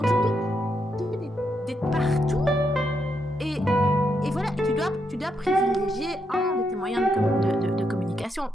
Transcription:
0.00 A2 E3 B3 B4
0.07 C4 G4
0.93 A4
1.37 B4
1.82 D2 D3 C4 E4 F#4
2.47 D5
2.76 C5
3.59 G2 D3
3.64 A3 B3 B4
3.69 F#5
4.59 A4
5.47 G4
6.07 F#4
6.34 F#4
6.97 G4
7.15 A2 E3
7.21 B3 C#4
7.26 G4

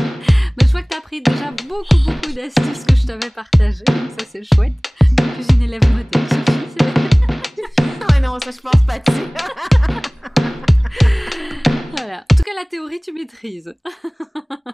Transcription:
0.28 kick, closed hi-hat
0.60 kick, closed hi-hat
0.92 closed hi-hat
1.25 snare, closed hi-hat
1.58 closed hi-hat
1.91 kick, closed hi-hat
2.08 snare
2.23 closed hi-hat
2.57 snare, closed hi-hat
2.89 kick, closed hi-hat
3.22 closed hi-hat
3.53 kick, closed hi-hat
3.87 snare, closed hi-hat
4.19 closed hi-hat
4.52 kick, closed hi-hat
4.84 closed hi-hat
5.01 kick
5.18 snare, closed hi-hat
5.49 kick, closed hi-hat
5.82 kick, snare, closed hi-hat
6.13 snare, closed hi-hat
6.31 snare
6.47 snare, closed hi-hat
6.79 snare, closed hi-hat
6.96 snare
7.12 kick, closed hi-hat
7.29 snare
7.44 closed hi-hat
7.78 snare, closed hi-hat
8.09 kick, closed hi-hat
8.42 closed hi-hat
8.73 kick, closed hi-hat
9.06 snare, closed hi-hat
9.39 closed hi-hat
9.71 kick, closed hi-hat
9.89 snare
10.04 closed hi-hat
10.36 snare, closed hi-hat
10.68 kick, closed hi-hat
11.00 kick, closed hi-hat
11.32 closed hi-hat
11.65 snare, closed hi-hat
11.97 closed hi-hat
12.30 kick, closed hi-hat

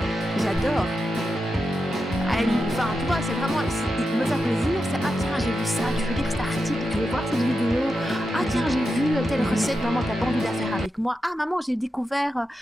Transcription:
0.00 A2 E3 A3, kick, crash, tambourine
0.10 tambourine
0.20 tambourine, crash
0.31 tambourine
0.38 A2 E3 A3, snare, tambourine, crash
0.58 A2 E3 A3, kick, tambourine, crash
0.69 tambourine
0.77 A2 E3 A3, kick, crash
0.98 tambourine, crash
1.06 tambourine
1.15 A2 E3 A3, snare, tambourine, crash
1.24 tambourine
1.34 A2 E3 A3, tambourine, crash
1.43 tambourine
1.53 F#2 C#3 F#3, kick, tambourine, crash
1.63 tambourine
1.73 tambourine, crash
1.83 tambourine
1.91 F#2 C#3 F#3, snare, tambourine, crash
2.11 F#2 C#3 F#3, kick, tambourine, crash
2.22 tambourine
2.31 E2 B2 E3, kick, crash
2.50 tambourine, crash
2.60 tambourine
2.70 E2 B2 E3, snare, tambourine, crash
2.79 tambourine
2.90 E2 B2 E3, tambourine, crash
3.00 tambourine
3.08 A2 E3 A3, kick, tambourine, crash
3.20 tambourine
3.28 tambourine, crash
3.40 tambourine
3.48 A2 E3 A3, snare, tambourine, crash
3.67 A2 E3 A3, kick, tambourine, crash
3.78 tambourine
3.84 A2 E3 A3, kick, crash
4.06 tambourine, crash
4.16 tambourine
4.23 A2 E3 A3, snare, tambourine, crash
4.34 tambourine
4.43 A2 E3 A3, tambourine, crash
4.54 tambourine
4.62 F#2 C#3 F#3, kick, crash
4.82 tambourine, crash
4.93 tambourine
5.01 F#2 C#3 F#3, snare, tambourine, crash
5.20 F#2 C#3 F#3, kick, tambourine, crash
5.31 tambourine
5.40 A2 E3 A3, kick, crash
5.58 tambourine, crash
5.68 tambourine
5.76 A2 E3 A3, snare, tambourine, crash
5.87 tambourine
5.97 A2 E3 A3, snare, tambourine
6.07 tambourine
6.16 A2 E3 A3, kick, ride
6.33 E3 A3, kick, ride
6.47 snare
6.53 A2 E3 A3, snare, ride, tambourine
6.73 A2 E3 A3, ride
6.92 A2 E3 A3, kick, ride
7.11 A2 E3 A3, kick, ride
7.31 A2 E3 A3, snare, ride, tambourine
7.51 E3 A3, ride
7.69 A2 E3 A3, kick, ride
7.88 E3 A3, ride
8.01 snare
8.06 A2 E3 A3, ride, tambourine
8.10 snare
8.27 A2 E3 A3, ride
8.46 A2 E3 A3, kick, ride
8.66 A2 E3 A3, kick, ride
8.85 A2 E3 A3, snare, ride, tambourine
9.03 E3 A3, ride
9.24 A2 E3 A3, kick, ride
9.42 E3 A3, kick, ride
9.60 A2 E3 A3, snare, ride, tambourine
9.81 A2 E3 A3, ride
10.01 A2 E3, kick, ride
10.05 A3
10.21 A2 E3 A3, kick, ride
10.40 A2 E3, snare, ride, tambourine
10.44 A3
10.59 E3 A3, ride
10.79 A2 E3 A3, kick, ride

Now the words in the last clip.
j'adore. Enfin, tu vois, c'est vraiment me faire plaisir. C'est ah tiens, j'ai vu ça. Tu veux lire cet article Tu veux voir cette vidéo Ah tiens, j'ai vu euh, telle mhm. recette. Maman, t'as pas envie de la faire avec moi Ah maman, j'ai découvert euh,